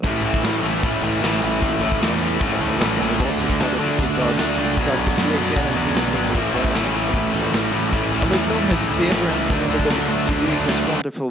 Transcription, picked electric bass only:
\new Staff \with { instrumentName = "Picked electric bass" } { \clef bass \time 4/4 \key a \major \tempo 4 = 152 a,,8 a,,8 a,,8 a,,8 a,,8 a,,8 a,,8 a,,8 | a,,4 e,4 a,,8 d,8 a,,8 a,,8 | d,8 d,8 d,8 d,8 d,8 d,8 d,8 cis,8 | b,,4 fis,4 b,,8 e,8 b,,8 gis,,8 |
a,,8 a,,8 a,,8 a,,8 a,,8 a,,8 a,,8 a,,8 | a,,4 e,4 a,,8 d,8 a,,8 cis,8 | d,8 d,8 d,8 d,8 d,8 d,8 d,8 d,8 | }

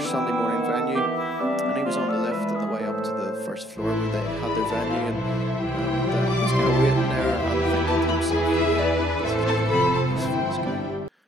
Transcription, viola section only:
\new Staff \with { instrumentName = "Viola section" } { \time 2/4 \key a \minor \tempo 4 = 132 << { r2 | r2 | r2 | r2 |
e'4 e'4 | e'4 e'4 | e'4 f'4 | e'4 e'4 |
\key e \phrygian e'2 | e'4 e'8 d'8 | c'4 c'4 | c'4 b8 r8 | } \\ { r2 | r2 | r2 | r2 |
e4 e4 | e4 e4 | e4 g4 | g4 g4 |
e2 | e4 e4 | e4 f4 | e8 f8 g8 r8 | } >> }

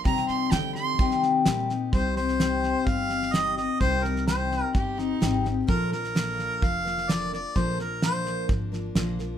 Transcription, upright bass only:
\new Staff \with { instrumentName = "Upright bass" } { \clef bass \time 4/4 \key c \minor \tempo 4 = 128 c8 r8 d4 ees4 bes,4 | c,2 g,,2 | c,2 g,,4 aes,,4 | bes,,2 f,,2 |
bes,,2 aes,,4 bes,,4 | }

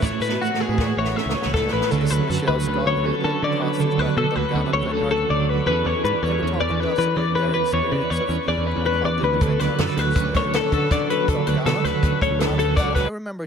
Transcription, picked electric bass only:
\new Staff \with { instrumentName = "Picked electric bass" } { \clef bass \time 5/4 \key d \lydian \tempo 4 = 160 a,,16 r16 a,8 r8. a,8. a,,8 r16 cis,16 r16 cis,8. a,,16 r16 | d,8 d,16 r16 fis,16 r16 d,8 d,8 d,16 d,8 r16 d8 d4~ | d8 d,16 r16 b,16 r16 d,16 r16 d,16 r16 d,16 d,8 d,8. d,4 | e,8 e,16 r16 gis,16 r16 e,8 e,8 e,16 e,8 r16 e8 e4~ |
e8 e,16 r16 cis16 r16 e,16 r16 e,16 r16 e,16 e,8 e,8. e,8 d,8 | d,8 d,16 r16 fis,16 r16 d,8 d,8 d,16 d,8 r16 d8 d4~ | d8 d,16 r16 b,16 r16 d,16 r16 d,16 r16 d,16 d,8 d,8. cis,4 | }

